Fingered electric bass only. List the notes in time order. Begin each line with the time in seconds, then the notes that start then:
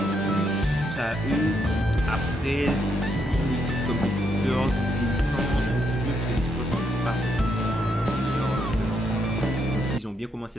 Already playing: G2
0.63 D2
1.13 A1
1.30 A1
1.81 A1
1.98 E1
2.32 E1
2.66 G1
3.18 E1
3.34 E1
4.01 G1
4.69 G1
5.19 D2
5.36 E1
5.54 A1
5.69 B1
6.38 E1
6.72 B1
7.39 A1
7.73 A1
8.07 C2
8.57 A1
8.74 A1
9.41 C2